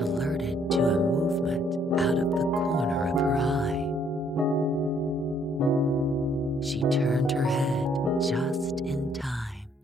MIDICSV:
0, 0, Header, 1, 2, 480
1, 0, Start_track
1, 0, Tempo, 816327
1, 407, Time_signature, 6, 3, 24, 8
1, 5415, End_track
2, 0, Start_track
2, 0, Title_t, "Tine electric piano"
2, 0, Program_c, 0, 4
2, 0, Control_c, 0, 64, 127
2, 0, Note_on_c, 0, 53, 67
2, 0, Note_on_c, 0, 60, 67
2, 0, Note_on_c, 0, 67, 73
2, 0, Note_on_c, 0, 68, 71
2, 0, Note_on_c, 0, 70, 64
2, 0, Note_on_c, 0, 74, 71
2, 0, Note_on_c, 0, 75, 78
2, 231, Note_off_c, 0, 53, 0
2, 234, Note_off_c, 0, 60, 0
2, 234, Note_off_c, 0, 67, 0
2, 236, Note_off_c, 0, 68, 0
2, 237, Note_off_c, 0, 70, 0
2, 258, Note_off_c, 0, 75, 0
2, 410, Note_on_c, 0, 53, 85
2, 412, Note_on_c, 0, 60, 75
2, 412, Note_on_c, 0, 67, 82
2, 418, Note_on_c, 0, 68, 70
2, 420, Note_on_c, 0, 70, 77
2, 422, Note_on_c, 0, 73, 73
2, 453, Note_off_c, 0, 73, 0
2, 464, Note_off_c, 0, 74, 0
2, 464, Note_on_c, 0, 74, 86
2, 952, Note_off_c, 0, 53, 0
2, 953, Note_off_c, 0, 67, 0
2, 954, Note_off_c, 0, 60, 0
2, 956, Note_off_c, 0, 68, 0
2, 957, Note_off_c, 0, 70, 0
2, 979, Note_off_c, 0, 74, 0
2, 1120, Note_on_c, 0, 53, 77
2, 1122, Note_on_c, 0, 60, 68
2, 1128, Note_on_c, 0, 67, 71
2, 1132, Note_on_c, 0, 68, 70
2, 1133, Note_on_c, 0, 70, 72
2, 1135, Note_on_c, 0, 75, 80
2, 1371, Note_off_c, 0, 75, 0
2, 1371, Note_on_c, 0, 82, 66
2, 1374, Note_on_c, 0, 74, 48
2, 1481, Note_off_c, 0, 82, 0
2, 1485, Note_off_c, 0, 74, 0
2, 1489, Note_on_c, 0, 80, 74
2, 1491, Note_on_c, 0, 84, 77
2, 1492, Note_on_c, 0, 75, 65
2, 1600, Note_off_c, 0, 80, 0
2, 1612, Note_on_c, 0, 77, 76
2, 1668, Note_off_c, 0, 53, 0
2, 1669, Note_off_c, 0, 60, 0
2, 1671, Note_off_c, 0, 67, 0
2, 1673, Note_off_c, 0, 68, 0
2, 1674, Note_off_c, 0, 70, 0
2, 1717, Note_off_c, 0, 84, 0
2, 1718, Note_off_c, 0, 75, 0
2, 1739, Note_on_c, 0, 80, 53
2, 1742, Note_on_c, 0, 72, 56
2, 1833, Note_off_c, 0, 77, 0
2, 1843, Note_on_c, 0, 51, 87
2, 1847, Note_on_c, 0, 61, 69
2, 1854, Control_c, 0, 64, 0
2, 1854, Note_on_c, 0, 66, 81
2, 1857, Note_on_c, 0, 68, 80
2, 1861, Note_on_c, 0, 77, 97
2, 1954, Control_c, 0, 64, 127
2, 1961, Note_off_c, 0, 80, 0
2, 1963, Note_off_c, 0, 72, 0
2, 2389, Note_off_c, 0, 51, 0
2, 2391, Note_off_c, 0, 61, 0
2, 2394, Note_off_c, 0, 66, 0
2, 2396, Note_off_c, 0, 68, 0
2, 2398, Note_off_c, 0, 77, 0
2, 2565, Note_on_c, 0, 51, 79
2, 2568, Note_on_c, 0, 61, 72
2, 2572, Note_on_c, 0, 66, 73
2, 2578, Note_on_c, 0, 68, 72
2, 2582, Note_on_c, 0, 75, 91
2, 3110, Note_off_c, 0, 51, 0
2, 3112, Note_off_c, 0, 61, 0
2, 3114, Note_off_c, 0, 66, 0
2, 3116, Note_off_c, 0, 68, 0
2, 3118, Note_off_c, 0, 75, 0
2, 3289, Note_on_c, 0, 49, 73
2, 3292, Note_on_c, 0, 61, 73
2, 3294, Control_c, 0, 64, 0
2, 3295, Note_on_c, 0, 63, 52
2, 3296, Note_on_c, 0, 66, 68
2, 3300, Note_on_c, 0, 71, 73
2, 3306, Note_on_c, 0, 75, 79
2, 3329, Note_off_c, 0, 63, 0
2, 3335, Note_on_c, 0, 64, 82
2, 3388, Control_c, 0, 64, 127
2, 3832, Note_off_c, 0, 49, 0
2, 3834, Note_off_c, 0, 61, 0
2, 3836, Note_off_c, 0, 66, 0
2, 3838, Note_off_c, 0, 71, 0
2, 3840, Note_off_c, 0, 75, 0
2, 3855, Note_off_c, 0, 64, 0
2, 4007, Note_on_c, 0, 49, 76
2, 4007, Note_on_c, 0, 61, 68
2, 4010, Note_on_c, 0, 64, 71
2, 4016, Note_on_c, 0, 66, 61
2, 4021, Note_on_c, 0, 71, 70
2, 4025, Note_on_c, 0, 75, 81
2, 4254, Note_off_c, 0, 71, 0
2, 4256, Note_off_c, 0, 75, 0
2, 4263, Note_on_c, 0, 70, 45
2, 4263, Note_on_c, 0, 78, 54
2, 4369, Note_off_c, 0, 70, 0
2, 4370, Note_off_c, 0, 78, 0
2, 4380, Note_on_c, 0, 82, 79
2, 4381, Note_on_c, 0, 73, 69
2, 4551, Note_off_c, 0, 49, 0
2, 4551, Note_off_c, 0, 61, 0
2, 4552, Note_off_c, 0, 64, 0
2, 4555, Note_off_c, 0, 66, 0
2, 4602, Note_off_c, 0, 82, 0
2, 4603, Note_off_c, 0, 73, 0
2, 4618, Note_on_c, 0, 80, 57
2, 4623, Note_on_c, 0, 71, 48
2, 4726, Note_on_c, 0, 53, 72
2, 4734, Control_c, 0, 64, 0
2, 4734, Note_on_c, 0, 60, 62
2, 4735, Note_on_c, 0, 67, 69
2, 4739, Note_on_c, 0, 68, 68
2, 4741, Note_on_c, 0, 70, 66
2, 4744, Note_on_c, 0, 75, 76
2, 4841, Note_off_c, 0, 80, 0
2, 4843, Note_off_c, 0, 71, 0
2, 4854, Control_c, 0, 64, 127
2, 5270, Note_off_c, 0, 53, 0
2, 5274, Note_off_c, 0, 60, 0
2, 5275, Note_off_c, 0, 67, 0
2, 5277, Note_off_c, 0, 68, 0
2, 5278, Note_off_c, 0, 70, 0
2, 5280, Note_off_c, 0, 75, 0
2, 5415, End_track
0, 0, End_of_file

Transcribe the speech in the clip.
alerted to a movement out of the corner of her eye. She turned her head just in time